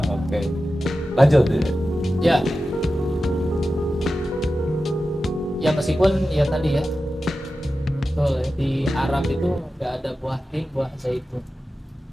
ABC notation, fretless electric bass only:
X:1
M:4/4
L:1/16
Q:"Swing 16ths" 1/4=75
K:D#phr
V:1 name="Fretless electric bass" clef=bass
D,,4- D,, z D,, D, D,,2 F,, z3 =D,,2 | D,,4- D,, z D,, D,4 z2 D,, C,,2- | C,,4- C,, z C,, C, D,,2 C,, z C,,2 ^E,,,2 |]